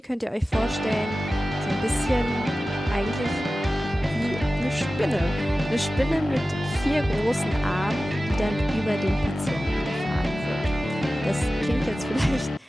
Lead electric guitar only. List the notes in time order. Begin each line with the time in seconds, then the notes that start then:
0.53 D4 D5
0.91 A4 A5
1.28 G4 G5
1.68 G4 G5
2.06 A4 A5
2.45 G4 G5
3.24 F4 F5
3.64 G4 G5
4.04 E4 E5
4.40 D4 D5
4.82 C4 C5
5.01 B3 B4
5.20 B3 B4
5.39 D4 D5
6.37 F4 F5
6.75 G4 G5
7.13 E4 E5
7.52 D4 D5
7.92 D4 D5
8.11 E4 E5
8.31 D4 D5
8.51 D4 D5
9.48 E4 E5
9.87 F#4 F#5
10.26 E4 E5
10.65 D4 D5
11.03 C4 C5
11.23 B3 B4
11.42 B3 B4
11.61 D4 D5